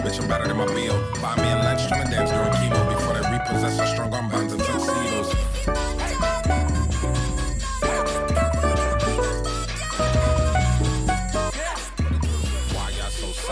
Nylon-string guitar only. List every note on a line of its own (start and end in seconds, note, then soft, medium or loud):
0.03 0.28 D4 medium
0.03 0.28 G4 medium
0.03 0.28 B4 medium
0.43 1.00 D4 medium
0.43 1.01 G4 medium
0.43 1.01 B4 medium
1.36 1.86 B3 medium
1.36 1.86 E4 medium
1.36 1.86 G#4 medium
2.18 2.50 B3 medium
2.18 2.50 E4 medium
2.18 2.51 G#4 medium
2.71 3.20 B3 medium
2.71 3.20 E4 medium
2.71 3.21 G#4 medium
3.52 4.01 C#4 medium
3.52 4.01 E4 medium
3.52 4.01 A4 medium
4.33 4.57 C#4 medium
4.33 4.57 E4 medium
4.33 4.58 B4 medium
4.73 5.30 C#4 medium
4.73 5.30 E4 medium
4.73 5.31 F#4 medium
5.67 6.16 D4 medium
5.67 6.16 F#4 medium
5.67 6.16 A4 medium
6.48 6.81 D4 medium
6.48 6.81 F#4 medium
6.48 6.81 C5 medium
7.02 7.51 D4 medium
7.02 7.51 F#4 medium
7.02 7.52 C5 medium
7.83 8.32 D4 medium
7.83 8.32 F#4 medium
7.83 8.33 A4 medium
8.63 8.88 D4 medium
8.63 8.89 F#4 medium
8.63 8.89 A4 medium
9.05 9.62 D4 medium
9.05 9.62 F#4 medium
9.05 9.62 A4 medium
9.98 10.47 D#4 medium
9.98 10.48 F#4 medium
9.98 10.48 B4 medium
10.80 11.12 D#4 medium
10.80 11.13 F#4 medium
10.80 11.13 A4 medium
11.33 11.50 D#4 medium
11.33 11.50 F#4 medium
11.33 11.50 A4 medium